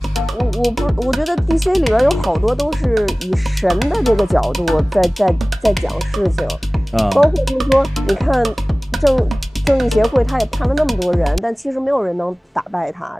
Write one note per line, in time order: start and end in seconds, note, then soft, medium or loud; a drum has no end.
0.04 0.33 G1 loud
0.04 closed hi-hat soft
0.04 percussion blips soft
0.16 0.27 A#3 medium
0.16 0.27 D4 medium
0.16 0.27 F4 medium
0.16 0.27 A4 medium
0.16 closed hi-hat loud
0.29 closed hi-hat medium
0.29 percussion blips medium
0.40 0.70 G1 loud
0.40 kick loud
0.40 percussion blips soft
0.53 closed hi-hat soft
0.65 closed hi-hat medium
0.77 1.07 G1 medium
0.77 0.88 A#3 medium
0.77 0.88 D4 medium
0.77 0.88 F4 medium
0.77 0.88 A4 loud
0.77 closed hi-hat medium
0.77 percussion blips soft
0.89 kick loud
1.02 closed hi-hat soft
1.13 1.21 F1 medium
1.13 closed hi-hat loud
1.13 percussion blips medium
1.13 percussion blips soft
1.26 closed hi-hat soft
1.38 kick loud
1.51 1.66 G1 medium
1.51 closed hi-hat soft
1.51 percussion blips medium
1.51 percussion blips soft
1.62 closed hi-hat loud
1.75 1.90 G1 medium
1.75 closed hi-hat soft
1.86 finger snap loud
1.86 kick loud
1.86 percussion blips soft
1.99 2.28 G1 loud
1.99 closed hi-hat soft
1.99 percussion blips medium
2.11 2.18 A#3 medium
2.11 2.18 D4 medium
2.11 2.18 F4 medium
2.11 2.18 A4 medium
2.11 closed hi-hat medium
2.24 closed hi-hat medium
2.24 percussion blips medium
2.24 percussion blips soft
2.35 2.65 G1 loud
2.35 kick loud
2.35 percussion blips soft
2.48 closed hi-hat soft
2.60 closed hi-hat medium
2.73 3.02 G1 medium
2.73 closed hi-hat medium
2.73 percussion blips soft
2.84 kick loud
2.97 closed hi-hat soft
2.97 percussion blips medium
3.08 3.17 F1 medium
3.08 closed hi-hat medium
3.08 percussion blips soft
3.21 closed hi-hat medium
3.33 kick loud
3.46 3.61 G1 medium
3.46 closed hi-hat soft
3.46 percussion blips soft
3.57 closed hi-hat medium
3.70 3.85 G1 medium
3.70 closed hi-hat soft
3.70 percussion blips medium
3.82 finger snap loud
3.82 kick loud
3.82 percussion blips medium
3.82 percussion blips soft
3.94 4.24 G1 loud
3.94 closed hi-hat soft
4.06 4.18 A#3 medium
4.06 4.18 D4 medium
4.06 4.18 F4 medium
4.06 4.18 A4 medium
4.06 closed hi-hat medium
4.19 closed hi-hat medium
4.19 percussion blips medium
4.19 percussion blips soft
4.30 4.60 G1 loud
4.30 kick loud
4.43 closed hi-hat soft
4.55 closed hi-hat medium
4.55 percussion blips soft
4.68 4.97 G1 medium
4.68 4.78 A#3 medium
4.68 4.78 D4 medium
4.68 4.78 F4 medium
4.68 4.78 A4 loud
4.68 closed hi-hat medium
4.68 percussion blips medium
4.79 kick loud
4.92 closed hi-hat soft
4.92 percussion blips soft
5.04 5.12 F1 medium
5.04 closed hi-hat loud
5.16 closed hi-hat medium
5.28 kick loud
5.28 percussion blips soft
5.41 5.56 G1 medium
5.41 closed hi-hat soft
5.41 percussion blips medium
5.52 closed hi-hat medium
5.52 percussion blips medium
5.65 5.80 G1 medium
5.65 closed hi-hat medium
5.65 percussion blips soft
5.77 finger snap loud
5.77 kick loud
5.89 6.19 G1 loud
5.89 closed hi-hat soft
6.01 closed hi-hat medium
6.01 percussion blips soft
6.14 closed hi-hat medium
6.14 percussion blips medium
6.25 6.55 G1 loud
6.25 kick loud
6.38 closed hi-hat soft
6.38 percussion blips medium
6.38 percussion blips soft
6.50 closed hi-hat medium
6.63 6.92 G1 medium
6.63 closed hi-hat medium
6.74 kick loud
6.74 percussion blips soft
6.87 closed hi-hat soft
6.99 7.07 F1 medium
6.99 closed hi-hat medium
7.12 closed hi-hat medium
7.12 percussion blips soft
7.23 kick loud
7.23 percussion blips medium
7.36 7.51 G1 medium
7.36 closed hi-hat soft
7.47 closed hi-hat medium
7.47 percussion blips soft
7.60 7.75 G1 medium
7.60 closed hi-hat medium
7.60 percussion blips medium
7.72 finger snap loud
7.72 kick loud
7.85 8.14 G1 loud
7.85 closed hi-hat soft
7.85 percussion blips soft
7.96 8.08 A#3 medium
7.96 8.08 D4 medium
7.96 8.08 F4 medium
7.96 8.08 A4 medium
7.96 closed hi-hat medium
8.09 closed hi-hat medium
8.09 percussion blips medium
8.21 8.50 G1 loud
8.21 kick loud
8.21 percussion blips soft
8.34 closed hi-hat soft
8.45 closed hi-hat medium
8.45 percussion blips medium
8.58 8.87 G1 medium
8.58 closed hi-hat medium
8.58 percussion blips soft
8.69 kick loud
8.82 closed hi-hat soft
8.94 9.33 F1 medium
8.94 closed hi-hat medium
8.94 percussion blips medium
8.94 percussion blips soft
9.07 closed hi-hat medium
9.18 kick loud
9.31 9.46 D1 medium
9.31 closed hi-hat soft
9.31 percussion blips medium
9.31 percussion blips soft
9.43 closed hi-hat medium
9.55 9.70 G1 medium
9.55 closed hi-hat medium
9.67 finger snap loud
9.67 kick loud
9.67 percussion blips soft
9.80 10.09 G1 loud
9.80 closed hi-hat soft
9.80 percussion blips medium
9.91 9.99 A#3 medium
9.91 9.99 D4 medium
9.91 9.99 F4 medium
9.91 9.99 A4 medium
9.91 closed hi-hat medium
10.04 closed hi-hat medium
10.04 percussion blips medium
10.04 percussion blips soft
10.16 10.45 G1 loud
10.16 kick loud
10.16 percussion blips soft
10.29 closed hi-hat soft
10.40 closed hi-hat medium
10.53 10.82 G1 medium
10.53 closed hi-hat medium
10.53 percussion blips soft
10.65 kick loud
10.78 closed hi-hat soft
10.78 percussion blips medium
10.89 10.97 F1 medium
10.89 closed hi-hat loud
10.89 percussion blips soft
11.02 closed hi-hat medium
11.13 kick loud
11.26 11.38 G1 medium
11.26 closed hi-hat soft
11.26 percussion blips soft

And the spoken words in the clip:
我我不我觉得 D C 里边有好多都是以神的这个角度在在在讲事情，啊，包括就是说，你看正正义协会，他也判了那么多人，但其实没有人能打败他。